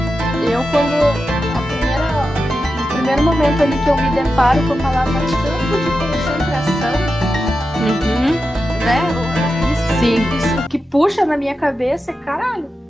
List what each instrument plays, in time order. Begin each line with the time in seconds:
Already playing: upright bass A1, steel-string acoustic guitar A2, five-string banjo A3 A4, fiddle E5
0.07 five-string banjo E4
0.19 steel-string acoustic guitar E3 A3 C4 E4, mandolin A3 E4 C5 A5, five-string banjo A4, fiddle C5
0.33 five-string banjo A3, steel-string acoustic guitar C4 E4
0.46 upright bass E1, steel-string acoustic guitar E2, five-string banjo A4, fiddle E5
0.61 five-string banjo E4
0.73 steel-string acoustic guitar E3 A3 C4 E4, mandolin A3 E4 C5 D5 A5, five-string banjo A3
0.87 five-string banjo E4, mandolin B4
1.00 upright bass A1, steel-string acoustic guitar A2, five-string banjo A3, mandolin C5
1.15 five-string banjo E4, mandolin B4
1.27 upright bass C2, steel-string acoustic guitar E3 A3 C4 E4, mandolin A3 E4 G4 C5 A5, five-string banjo E4, fiddle C5
1.42 mandolin A4, five-string banjo A4
1.54 upright bass B1, steel-string acoustic guitar B2, five-string banjo E4, fiddle A4, mandolin C5
1.69 five-string banjo A4, mandolin D5
1.81 upright bass A1, steel-string acoustic guitar A2, mandolin A3 E4 C5 E5 A5, five-string banjo A3, fiddle C5
1.97 five-string banjo E4, mandolin F5
2.09 upright bass G1, steel-string acoustic guitar G2, five-string banjo A3, fiddle A4
2.23 five-string banjo D4
2.35 steel-string acoustic guitar D3 G3 B3 G4, mandolin B3 G4 D5 A5, five-string banjo G4
2.50 five-string banjo A3, steel-string acoustic guitar B3 G4, mandolin C6
2.63 upright bass D2, steel-string acoustic guitar D3, five-string banjo G4, fiddle G4, mandolin B5
2.77 five-string banjo A4, mandolin C6
2.89 steel-string acoustic guitar D3 G3 B3 G4, five-string banjo A3, mandolin B3 G4 D5 A5 D6, fiddle G4
3.04 five-string banjo G4, mandolin B5
3.17 upright bass A1, steel-string acoustic guitar A2, five-string banjo A3, fiddle A4, mandolin C6
3.32 five-string banjo E4, mandolin B5
3.43 steel-string acoustic guitar E3 A3 C4 E4, mandolin A3 E4 C5 A5, five-string banjo E4
3.59 steel-string acoustic guitar C4 E4, five-string banjo A4, mandolin G5
3.71 upright bass E1, steel-string acoustic guitar E2, five-string banjo E4, mandolin A5
3.86 five-string banjo A4
3.97 steel-string acoustic guitar E3 A3 C4 E4, mandolin A3 E4 C5 A5, five-string banjo A3, fiddle C5
4.12 steel-string acoustic guitar C4 E4, five-string banjo E4
4.25 upright bass A1, steel-string acoustic guitar A2, five-string banjo A3, fiddle B4
4.39 five-string banjo E4
4.52 steel-string acoustic guitar E3 A3 C4 E4, five-string banjo E4, fiddle A4
4.67 steel-string acoustic guitar C4 E4, five-string banjo A4
4.78 upright bass E1, steel-string acoustic guitar E2, five-string banjo E4, fiddle A4
4.93 five-string banjo A4, fiddle C5
5.05 steel-string acoustic guitar E3 A3 C4 E4, five-string banjo E4, mandolin D5
5.19 five-string banjo A3, steel-string acoustic guitar C4 E4, mandolin B4
5.32 upright bass A1, steel-string acoustic guitar A2, five-string banjo A3, mandolin C5
5.46 five-string banjo E4, mandolin B4
5.59 steel-string acoustic guitar E3 A3 C4 E4, five-string banjo E4, mandolin G4
5.73 mandolin A4, five-string banjo A4
5.86 upright bass E1, steel-string acoustic guitar E2, five-string banjo A3, mandolin C5
6.00 five-string banjo E4, mandolin D5
6.12 steel-string acoustic guitar E3 A3 C4 E4, five-string banjo A3, mandolin E5
6.26 five-string banjo E4, mandolin F5
6.39 upright bass D2, steel-string acoustic guitar D3, five-string banjo A3, fiddle D5, mandolin F#5
6.54 five-string banjo E4, mandolin G5
6.66 steel-string acoustic guitar F#3 A3 E4 F#4, five-string banjo D4, mandolin B5
6.81 steel-string acoustic guitar E4 F#4, five-string banjo A4, mandolin G5
6.93 upright bass A1, steel-string acoustic guitar A2, five-string banjo D4, mandolin F#5
7.08 five-string banjo A4, mandolin G5
7.20 steel-string acoustic guitar F#3 A3 E4 F#4, five-string banjo E4, mandolin A5
7.34 five-string banjo A3, steel-string acoustic guitar E4 F#4, mandolin A#5
7.47 upright bass D2, steel-string acoustic guitar D3, five-string banjo A3, mandolin A5
7.60 five-string banjo D4, mandolin G5
7.74 steel-string acoustic guitar F#3 A3 E4 F#4, five-string banjo E4, mandolin F#5
7.88 steel-string acoustic guitar E4 F#4, five-string banjo A4, mandolin E5
8.01 upright bass C2, steel-string acoustic guitar C3, five-string banjo D4, fiddle D5, mandolin F#5
8.16 five-string banjo E4
8.28 upright bass B1, steel-string acoustic guitar B2, five-string banjo E3, fiddle E5
8.43 five-string banjo A3
8.54 upright bass A1, steel-string acoustic guitar A2, five-string banjo A3, fiddle E5
8.70 five-string banjo E4
8.80 steel-string acoustic guitar E3 A3 C4 E4, mandolin A3 E4 C5 A5, five-string banjo E4, fiddle C5
8.96 five-string banjo A4
9.09 upright bass E1, steel-string acoustic guitar E2, five-string banjo E4, fiddle E5
9.23 five-string banjo A4
9.35 steel-string acoustic guitar E3 A3 C4 E4, mandolin A3 E4 C5 D5 A5, five-string banjo E4
9.49 five-string banjo A3, mandolin B4
9.62 upright bass A1, steel-string acoustic guitar A2, five-string banjo A3, mandolin C5
9.76 five-string banjo E4, mandolin B4
9.89 steel-string acoustic guitar E3 A3 C4 E4, mandolin A3 E4 G4 C5 A5, five-string banjo E4, fiddle C5
10.03 steel-string acoustic guitar C4 E4, mandolin A4, five-string banjo A4
10.16 upright bass E1, steel-string acoustic guitar E2, five-string banjo A3, fiddle A4, mandolin C5
10.31 five-string banjo E4, mandolin D5
10.42 steel-string acoustic guitar E3 A3 C4 E4, mandolin A3 E4 C5 E5 A5, five-string banjo A3, fiddle C5
10.56 steel-string acoustic guitar C4 E4, five-string banjo E4, mandolin F5